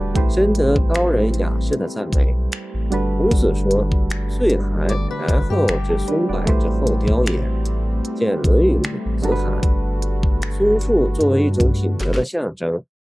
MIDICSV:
0, 0, Header, 1, 6, 480
1, 0, Start_track
1, 0, Tempo, 789474
1, 95, Time_signature, 4, 2, 24, 8
1, 7441, End_track
2, 0, Start_track
2, 0, Title_t, "Steel-string acoustic guitar"
2, 0, Program_c, 0, 25
2, 0, Note_on_c, 0, 71, 72
2, 70, Note_off_c, 0, 71, 0
2, 2975, Note_on_c, 0, 74, 75
2, 3098, Note_off_c, 0, 74, 0
2, 3105, Note_on_c, 0, 71, 79
2, 3332, Note_off_c, 0, 71, 0
2, 3345, Note_on_c, 0, 67, 76
2, 3911, Note_off_c, 0, 67, 0
2, 7441, End_track
3, 0, Start_track
3, 0, Title_t, "Synth keys"
3, 0, Program_c, 1, 88
3, 0, Control_c, 1, 64, 127
3, 0, Note_on_c, 1, 55, 80
3, 0, Note_on_c, 1, 62, 75
3, 0, Note_on_c, 1, 66, 72
3, 0, Note_on_c, 1, 69, 74
3, 0, Note_on_c, 1, 71, 88
3, 0, Note_on_c, 1, 74, 65
3, 0, Note_on_c, 1, 79, 71
3, 0, Note_on_c, 1, 81, 73
3, 78, Note_off_c, 1, 74, 0
3, 87, Note_on_c, 1, 57, 79
3, 92, Note_on_c, 1, 64, 71
3, 97, Note_on_c, 1, 67, 73
3, 101, Note_off_c, 1, 71, 0
3, 101, Note_on_c, 1, 71, 72
3, 102, Control_c, 1, 64, 0
3, 103, Note_off_c, 1, 81, 0
3, 104, Note_off_c, 1, 66, 0
3, 105, Note_off_c, 1, 55, 0
3, 106, Note_off_c, 1, 69, 0
3, 106, Note_off_c, 1, 79, 0
3, 106, Note_on_c, 1, 72, 81
3, 108, Note_off_c, 1, 62, 0
3, 205, Control_c, 1, 64, 127
3, 800, Note_off_c, 1, 57, 0
3, 802, Note_off_c, 1, 64, 0
3, 805, Note_off_c, 1, 67, 0
3, 807, Note_off_c, 1, 71, 0
3, 809, Note_off_c, 1, 72, 0
3, 1767, Note_on_c, 1, 55, 89
3, 1772, Note_on_c, 1, 62, 82
3, 1777, Note_on_c, 1, 66, 78
3, 1781, Note_on_c, 1, 69, 83
3, 1782, Control_c, 1, 64, 0
3, 1786, Note_on_c, 1, 71, 96
3, 1884, Control_c, 1, 64, 127
3, 2542, Note_off_c, 1, 55, 0
3, 2545, Note_off_c, 1, 62, 0
3, 2547, Note_off_c, 1, 66, 0
3, 2550, Note_off_c, 1, 69, 0
3, 2552, Note_off_c, 1, 71, 0
3, 3586, Note_on_c, 1, 69, 65
3, 3690, Note_off_c, 1, 69, 0
3, 3697, Note_on_c, 1, 71, 70
3, 3700, Note_on_c, 1, 62, 61
3, 3819, Note_off_c, 1, 71, 0
3, 3820, Note_off_c, 1, 62, 0
3, 3825, Note_on_c, 1, 74, 64
3, 3829, Note_on_c, 1, 66, 56
3, 3926, Note_on_c, 1, 57, 82
3, 3931, Note_on_c, 1, 64, 75
3, 3936, Note_on_c, 1, 67, 73
3, 3940, Note_on_c, 1, 71, 74
3, 3942, Control_c, 1, 64, 0
3, 3945, Note_on_c, 1, 72, 90
3, 4035, Control_c, 1, 64, 127
3, 4053, Note_off_c, 1, 74, 0
3, 4055, Note_off_c, 1, 66, 0
3, 4640, Note_off_c, 1, 57, 0
3, 4642, Note_off_c, 1, 64, 0
3, 4644, Note_off_c, 1, 67, 0
3, 4647, Note_off_c, 1, 71, 0
3, 4649, Note_off_c, 1, 72, 0
3, 5607, Note_on_c, 1, 55, 88
3, 5612, Note_on_c, 1, 62, 77
3, 5616, Note_on_c, 1, 66, 79
3, 5621, Control_c, 1, 64, 0
3, 5621, Note_on_c, 1, 69, 77
3, 5626, Note_on_c, 1, 70, 78
3, 5663, Note_off_c, 1, 70, 0
3, 5665, Note_on_c, 1, 71, 100
3, 5722, Control_c, 1, 64, 127
3, 6382, Note_off_c, 1, 55, 0
3, 6385, Note_off_c, 1, 62, 0
3, 6387, Note_off_c, 1, 66, 0
3, 6390, Note_off_c, 1, 69, 0
3, 6412, Note_off_c, 1, 71, 0
3, 7441, End_track
4, 0, Start_track
4, 0, Title_t, "Analog synth pad"
4, 0, Program_c, 2, 89
4, 0, Note_on_c, 2, 50, 77
4, 0, Note_on_c, 2, 57, 67
4, 0, Note_on_c, 2, 69, 80
4, 72, Note_off_c, 2, 50, 0
4, 83, Note_off_c, 2, 69, 0
4, 93, Note_on_c, 2, 60, 79
4, 94, Note_on_c, 2, 55, 82
4, 1757, Note_off_c, 2, 60, 0
4, 1776, Note_on_c, 2, 50, 78
4, 3910, Note_off_c, 2, 57, 0
4, 3914, Note_off_c, 2, 50, 0
4, 3935, Note_on_c, 2, 57, 67
4, 3935, Note_on_c, 2, 60, 78
4, 5598, Note_off_c, 2, 60, 0
4, 5616, Note_on_c, 2, 66, 75
4, 7441, Note_off_c, 2, 55, 0
4, 7441, Note_off_c, 2, 57, 0
4, 7441, Note_off_c, 2, 66, 0
4, 7441, End_track
5, 0, Start_track
5, 0, Title_t, "Sub bass"
5, 0, Program_c, 3, 38
5, 0, Note_on_c, 3, 28, 84
5, 83, Note_off_c, 3, 28, 0
5, 96, Note_on_c, 3, 33, 105
5, 1031, Note_off_c, 3, 33, 0
5, 1293, Note_on_c, 3, 35, 96
5, 1507, Note_off_c, 3, 35, 0
5, 1666, Note_on_c, 3, 33, 85
5, 1764, Note_off_c, 3, 33, 0
5, 1776, Note_on_c, 3, 31, 96
5, 1989, Note_off_c, 3, 31, 0
5, 2016, Note_on_c, 3, 31, 110
5, 3080, Note_off_c, 3, 31, 0
5, 3214, Note_on_c, 3, 31, 93
5, 3329, Note_off_c, 3, 31, 0
5, 3346, Note_on_c, 3, 43, 98
5, 3443, Note_off_c, 3, 43, 0
5, 3456, Note_on_c, 3, 31, 97
5, 3669, Note_off_c, 3, 31, 0
5, 3826, Note_on_c, 3, 28, 86
5, 3923, Note_off_c, 3, 28, 0
5, 3936, Note_on_c, 3, 33, 100
5, 4871, Note_off_c, 3, 33, 0
5, 5134, Note_on_c, 3, 35, 92
5, 5348, Note_off_c, 3, 35, 0
5, 5506, Note_on_c, 3, 33, 92
5, 5603, Note_off_c, 3, 33, 0
5, 5616, Note_on_c, 3, 31, 103
5, 5829, Note_off_c, 3, 31, 0
5, 5856, Note_on_c, 3, 31, 103
5, 6791, Note_off_c, 3, 31, 0
5, 6815, Note_on_c, 3, 43, 97
5, 7028, Note_off_c, 3, 43, 0
5, 7054, Note_on_c, 3, 43, 90
5, 7268, Note_off_c, 3, 43, 0
5, 7296, Note_on_c, 3, 31, 98
5, 7410, Note_off_c, 3, 31, 0
5, 7441, End_track
6, 0, Start_track
6, 0, Title_t, "Drums"
6, 94, Note_on_c, 9, 36, 112
6, 94, Note_on_c, 9, 42, 68
6, 155, Note_off_c, 9, 36, 0
6, 155, Note_off_c, 9, 42, 0
6, 334, Note_on_c, 9, 42, 78
6, 395, Note_off_c, 9, 42, 0
6, 461, Note_on_c, 9, 36, 91
6, 522, Note_off_c, 9, 36, 0
6, 574, Note_on_c, 9, 42, 60
6, 581, Note_on_c, 9, 26, 103
6, 635, Note_off_c, 9, 42, 0
6, 642, Note_off_c, 9, 26, 0
6, 813, Note_on_c, 9, 42, 61
6, 874, Note_off_c, 9, 42, 0
6, 1051, Note_on_c, 9, 42, 64
6, 1112, Note_off_c, 9, 42, 0
6, 1293, Note_on_c, 9, 36, 95
6, 1296, Note_on_c, 9, 42, 65
6, 1353, Note_off_c, 9, 36, 0
6, 1357, Note_off_c, 9, 42, 0
6, 1532, Note_on_c, 9, 42, 63
6, 1538, Note_on_c, 9, 26, 106
6, 1593, Note_off_c, 9, 42, 0
6, 1599, Note_off_c, 9, 26, 0
6, 1774, Note_on_c, 9, 42, 62
6, 1835, Note_off_c, 9, 42, 0
6, 2015, Note_on_c, 9, 36, 112
6, 2015, Note_on_c, 9, 42, 65
6, 2075, Note_off_c, 9, 36, 0
6, 2075, Note_off_c, 9, 42, 0
6, 2254, Note_on_c, 9, 42, 76
6, 2315, Note_off_c, 9, 42, 0
6, 2381, Note_on_c, 9, 36, 86
6, 2442, Note_off_c, 9, 36, 0
6, 2494, Note_on_c, 9, 42, 61
6, 2502, Note_on_c, 9, 26, 105
6, 2555, Note_off_c, 9, 42, 0
6, 2562, Note_off_c, 9, 26, 0
6, 2734, Note_on_c, 9, 42, 65
6, 2795, Note_off_c, 9, 42, 0
6, 2972, Note_on_c, 9, 42, 65
6, 3033, Note_off_c, 9, 42, 0
6, 3213, Note_on_c, 9, 36, 102
6, 3217, Note_on_c, 9, 42, 65
6, 3274, Note_off_c, 9, 36, 0
6, 3278, Note_off_c, 9, 42, 0
6, 3453, Note_on_c, 9, 42, 62
6, 3459, Note_on_c, 9, 26, 107
6, 3514, Note_off_c, 9, 42, 0
6, 3520, Note_off_c, 9, 26, 0
6, 3695, Note_on_c, 9, 42, 62
6, 3756, Note_off_c, 9, 42, 0
6, 3935, Note_on_c, 9, 36, 110
6, 3935, Note_on_c, 9, 42, 68
6, 3996, Note_off_c, 9, 36, 0
6, 3996, Note_off_c, 9, 42, 0
6, 4176, Note_on_c, 9, 42, 78
6, 4237, Note_off_c, 9, 42, 0
6, 4302, Note_on_c, 9, 36, 88
6, 4363, Note_off_c, 9, 36, 0
6, 4415, Note_on_c, 9, 42, 59
6, 4423, Note_on_c, 9, 26, 109
6, 4476, Note_off_c, 9, 42, 0
6, 4484, Note_off_c, 9, 26, 0
6, 4654, Note_on_c, 9, 42, 61
6, 4715, Note_off_c, 9, 42, 0
6, 4892, Note_on_c, 9, 42, 67
6, 4953, Note_off_c, 9, 42, 0
6, 5133, Note_on_c, 9, 36, 97
6, 5137, Note_on_c, 9, 42, 66
6, 5194, Note_off_c, 9, 36, 0
6, 5197, Note_off_c, 9, 42, 0
6, 5373, Note_on_c, 9, 42, 63
6, 5379, Note_on_c, 9, 26, 109
6, 5434, Note_off_c, 9, 42, 0
6, 5440, Note_off_c, 9, 26, 0
6, 5615, Note_on_c, 9, 42, 59
6, 5676, Note_off_c, 9, 42, 0
6, 5854, Note_on_c, 9, 42, 68
6, 5855, Note_on_c, 9, 36, 116
6, 5915, Note_off_c, 9, 42, 0
6, 5916, Note_off_c, 9, 36, 0
6, 6094, Note_on_c, 9, 42, 81
6, 6155, Note_off_c, 9, 42, 0
6, 6222, Note_on_c, 9, 36, 88
6, 6282, Note_off_c, 9, 36, 0
6, 6335, Note_on_c, 9, 42, 61
6, 6342, Note_on_c, 9, 26, 101
6, 6395, Note_off_c, 9, 42, 0
6, 6403, Note_off_c, 9, 26, 0
6, 6574, Note_on_c, 9, 42, 63
6, 6634, Note_off_c, 9, 42, 0
6, 6813, Note_on_c, 9, 42, 65
6, 6873, Note_off_c, 9, 42, 0
6, 7053, Note_on_c, 9, 36, 98
6, 7057, Note_on_c, 9, 42, 62
6, 7114, Note_off_c, 9, 36, 0
6, 7117, Note_off_c, 9, 42, 0
6, 7293, Note_on_c, 9, 42, 62
6, 7300, Note_on_c, 9, 38, 53
6, 7354, Note_off_c, 9, 42, 0
6, 7361, Note_off_c, 9, 38, 0
6, 7380, Note_on_c, 9, 38, 55
6, 7441, Note_off_c, 9, 38, 0
6, 7441, End_track
0, 0, End_of_file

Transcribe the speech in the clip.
深得高人雅士的赞美。孔子说：“岁寒，然后知松柏之后凋也。”见《论语·子罕》。松树作为一种品德的象征，